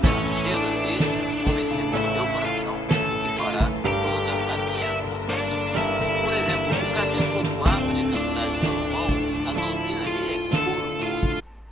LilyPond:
<<
  \new Staff \with { instrumentName = "Lead electric guitar" } { \time 4/4 \key d \minor \tempo 4 = 63 <cis' cis''>8 <d' d''>4. <e' e''>8 <f' f''>8 <a' a''>8 <f' f''>8 | <g' g''>4 <e' e''>8 <d' d''>8 <e' e''>4 <d' d''>8. r16 | c'8 d'4. e'8 f'8 a'8 f'8 | }
  \new Staff \with { instrumentName = "Clean electric guitar" } { \time 4/4 \key d \minor <a, e a cis' e' a'>8 <a e' a'>4. <a cis' a'>4 <a cis' a'>4 | <g d' g' bes'>8 <d' g' bes'>4. <g d' g' bes'>4 <g d' g' bes'>4 | <d a d' f' a'>8 <d' f' a'>4. <a d' a'>4 <a d' f' a'>4 | }
  \new Staff \with { instrumentName = "String section" } { \clef bass \time 4/4 \key d \minor <a, a a'>1 | <g, g d' bes'>1 | <d, d f a'>1 | }
  \new Staff \with { instrumentName = "Grand piano" } { \clef bass \time 4/4 \key d \minor <a,, a,>16 e16 a16 e16 a8 a16 cis16 <a,, a,>8 a8 a8 a16 e16 | <g,, g,>16 d16 bes16 d16 bes16 d16 bes16 d16 <g,, g,>16 d16 bes16 d16 bes16 d16 bes16 d16 | <d,, d,>8 a,8 a8 a,8 f8 a,8 d8 a,8 | }
  \new DrumStaff \with { instrumentName = "Drums" } \drummode { \time 4/4 <hh bd>8 hh8 <hh sn>8 <hh bd>16 <hh sn>16 hh8 hh8 <hh sn>8 hh16 bd16 | r4 r4 sn16 sn8 sn16 sn8 sn16 sn16 | <hh bd>8 hh8 <hh sn>8 <hh bd>16 sn16 hh8 hh8 <hh sn>8 hh16 bd16 | }
>>